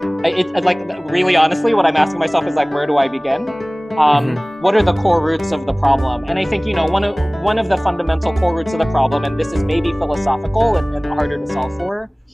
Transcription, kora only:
X:1
M:4/4
L:1/16
Q:"Swing 16ths" 1/4=101
K:Glyd
V:1 name="Kora"
B A c3 z e2 d3 c2 d2 e- | e E G3 z B2 A3 G2 A2 B- | B A d3 z3 d3 B2 c2 f- | f E A3 z3 A3 F2 G2 c- |
c A d3 z3 d3 B2 c2 f |]
V:2 name="Kora" clef=bass
G,,2 z2 G,2 z D,2 z D,2 z G,2 z | D,2 z2 D2 z A,2 z A,2 z D2 z | G,,2 z2 G,2 z D,2 z D,2 z G,2 z | D,2 z2 D2 z A,2 z A,2 z D2 z |
G,,2 z2 G,2 z D,2 z D,2 z G,2 z |]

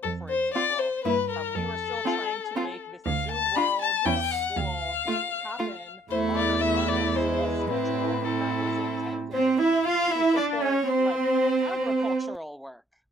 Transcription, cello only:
X:1
M:3/4
L:1/8
Q:1/4=118
K:Am
V:1 name="Cello" clef=bass
F,,2 z2 G,,2 | F,,2 z4 | D,,2 z2 E,,2 | D,,2 z4 |
E,,6 | A,,4- A,, z | C E F E D ^C | C4- C z |]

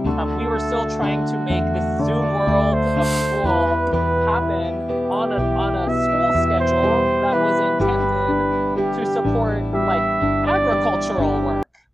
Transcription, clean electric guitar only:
X:1
M:4/4
L:1/16
Q:1/4=62
K:G
V:1 name="Clean electric guitar"
[D,A,DF]3 [A,DF] [D,A,DF]2 [D,A,DF] [A,DF]2 [A,DF] [D,A,DF]2 [D,A,DF] [A,DF] [E,G,B,G]2 | [E,,B,,E,G,B,G]3 [E,G,B,G] [E,,B,,E,G,B,G]2 [E,G,B,G] [E,G,B,G]2 [E,G,B,G] [E,G,B,G] [E,G,B,G] [E,,B,,E,G,B,G] [E,G,B,G] [E,G,B,G]2 | [G,,D,E,G,B,E]3 [E,G,B,E] [G,,D,E,G,B,E]2 [E,G,B,E] [E,G,B,E]2 [E,G,B,E] [E,G,B,E]2 [G,,D,E,G,B,E] [E,G,B,E] [E,G,B,E]2 |]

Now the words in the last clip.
um, we were still trying to make this Zoom world of school happen on an on a school schedule that was intended to support like agricultural work